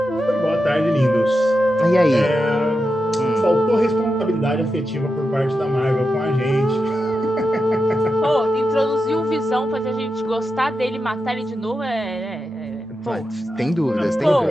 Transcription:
0.00 12.92 A2 soft
0.00 0.11 C5 medium
0.10 0.22 E4 medium
0.21 1.04 D5 medium
1.02 2.30 C5 medium
2.28 2.86 A#4 medium
2.85 4.57 A4 medium
4.90 6.53 G4 medium
6.51 6.70 G#4 medium
6.70 11.63 A4 medium
12.94 14.20 A2 soft
13.85 14.20 C5 medium

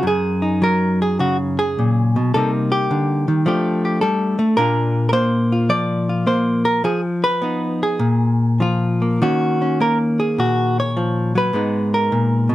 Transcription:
0.03 1.77 F#2 medium
0.07 0.63 G#4 medium
0.42 2.31 D#4 soft
0.62 2.31 F#3 medium
0.62 1.02 A#4 medium
1.02 1.20 G#4 medium
1.19 2.15 C#3 medium
1.19 1.36 F#4 medium
1.59 2.34 G#4 medium
1.79 2.16 A#2 medium
2.16 2.34 B2 medium
2.34 2.90 C3 medium
2.34 3.44 G3 soft
2.34 3.45 A#3 soft
2.34 3.45 D#4 soft
2.34 2.50 A4 medium
2.72 3.46 G4 medium
2.91 3.28 D3 medium
3.28 3.46 D#3 medium
3.46 4.02 F3 medium
3.46 4.38 A3 soft
3.46 4.55 D4 soft
3.46 3.84 G4 soft
3.85 4.01 G4 soft
4.01 4.38 G3 medium
4.01 4.57 A4 medium
4.39 4.57 A3 medium
4.57 6.82 A#2 medium
4.57 5.12 A#3 soft
4.57 6.82 D4 soft
4.57 5.52 F4 soft
4.57 5.08 A#4 medium
5.09 6.26 A#3 medium
5.09 5.13 A#4 medium
5.09 5.69 C5 medium
5.52 6.08 F4 soft
5.69 6.81 F3 medium
5.69 6.26 D5 loud
6.09 6.82 F4 soft
6.27 6.82 A#3 medium
6.27 6.65 C5 medium
6.65 6.84 A#4 medium
6.84 7.99 F3 medium
6.84 7.01 G#4 medium
7.24 7.82 B4 medium
7.42 7.99 B3 medium
7.42 7.99 D#4 soft
7.83 9.22 G#4 medium
7.99 9.19 A#2 medium
8.60 9.19 F3 medium
8.60 9.22 F4 medium
9.02 9.22 A#3 soft
9.22 11.51 D#3 medium
9.22 9.79 A#3 soft
9.22 9.61 C#4 soft
9.22 9.81 F#4 medium
9.62 11.51 C#4 soft
9.80 10.96 A#3 medium
9.80 9.97 A#4 medium
10.20 10.96 G#4 medium
10.38 11.51 A#2 medium
10.38 10.78 F#4 medium
10.80 11.36 C#5 medium
10.97 11.35 F3 medium
11.35 11.54 F#3 medium
11.35 11.94 B4 medium
11.53 12.11 G#2 medium
11.53 12.55 G#3 soft
11.53 12.55 B3 soft
11.53 12.55 D#4 soft
11.94 12.55 A#4 medium
12.12 12.50 A#2 medium
12.49 12.55 B2 medium

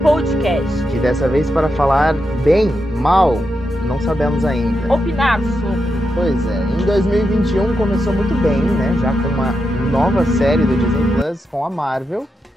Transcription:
0.00 11.22 A#1 medium
0.00 11.22 F2 medium
0.00 1.61 G#3 medium
0.00 1.61 C#4 medium
0.00 11.22 A#4 medium
1.57 11.22 A#3 medium
3.02 11.22 G#3 medium
3.34 11.22 B3 medium

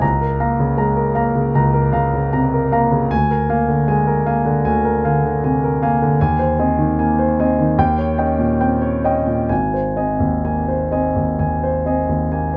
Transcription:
0.02 1.50 C#2 medium
0.02 0.32 A#5 medium
0.21 0.51 A#4 soft
0.40 1.00 A#3 soft
0.40 0.57 F5 soft
0.40 0.57 A#5 soft
0.59 0.89 C#3 soft
0.77 1.15 G#3 soft
0.77 1.08 A#5 soft
0.97 1.27 A#4 soft
1.15 1.77 A#3 soft
1.15 1.32 F5 soft
1.15 1.33 A#5 soft
1.35 1.66 C#3 soft
1.55 3.07 C#2 medium
1.55 1.86 A#5 medium
1.74 2.05 A#4 soft
1.93 2.12 C#3 soft
1.93 2.11 F5 soft
1.93 2.11 A#5 soft
2.14 2.44 C#3 soft
2.33 2.72 C3 soft
2.33 2.64 A#5 soft
2.54 2.84 A#4 soft
2.72 3.11 A#3 soft
2.72 2.89 F5 soft
2.72 2.90 A#5 medium
2.91 3.11 C#3 soft
3.11 4.60 D2 soft
3.11 3.42 G#5 medium
3.31 3.61 A#4 soft
3.49 4.10 A#3 soft
3.49 3.67 F5 soft
3.49 3.67 G#5 soft
3.68 3.99 D3 soft
3.88 4.26 G#3 soft
3.88 4.18 G#5 medium
4.07 4.37 A#4 soft
4.26 4.88 A#3 soft
4.26 4.43 F5 soft
4.26 4.43 G#5 medium
4.45 4.76 D3 soft
4.65 6.15 D2 medium
4.65 4.96 G#5 medium
4.84 5.16 A#4 soft
5.05 5.23 D3 soft
5.05 5.22 F5 soft
5.05 5.22 G#5 soft
5.24 5.55 D3 soft
5.44 5.81 C3 soft
5.44 5.74 G#5 soft
5.64 5.93 A#4 soft
5.82 6.20 A#3 soft
5.82 5.99 F5 soft
5.82 5.99 G#5 medium
6.02 6.20 D3 soft
6.21 7.75 D#2 medium
6.21 6.51 G#5 medium
6.39 6.70 C5 soft
6.59 7.22 C4 soft
6.59 6.76 D#5 soft
6.59 6.76 G#5 soft
6.79 7.10 D#3 soft
6.99 7.39 A#3 soft
6.99 7.30 G#5 medium
7.19 7.50 C5 soft
7.40 7.79 C4 soft
7.40 7.57 D#5 soft
7.40 7.57 G#5 soft
7.58 7.78 D#3 soft
7.78 9.46 D#2 medium
7.78 8.10 G5 medium
7.99 8.31 C#5 soft
8.18 8.86 C#4 soft
8.18 8.37 D#5 soft
8.18 8.37 G5 soft
8.39 8.73 A#2 soft
8.61 9.04 C4 soft
8.61 8.95 G5 soft
8.82 9.17 C#5 soft
9.04 9.50 C#4 soft
9.04 9.24 D#5 soft
9.04 9.25 G5 soft
9.27 9.50 A#2 soft
9.49 11.37 G#1 soft
9.49 9.87 G#5 medium
9.74 10.12 C5 soft
9.96 10.73 C4 soft
9.96 10.18 D#5 soft
9.96 10.18 G#5 soft
10.20 10.59 D#2 soft
10.45 10.93 A#3 soft
10.45 10.83 G#5 soft
10.68 11.07 C5 soft
10.92 11.68 C4 soft
10.92 11.14 D#5 soft
10.92 11.14 G#5 soft
11.16 11.38 D#2 soft
11.39 12.07 D#2 soft
11.39 11.77 G#5 soft
11.63 12.00 C5 soft
11.86 12.56 C4 soft
11.86 12.07 D#5 soft
11.86 12.07 G#5 soft
12.09 12.45 D#2 soft
12.32 12.56 A#3 soft
12.32 12.56 G#5 soft

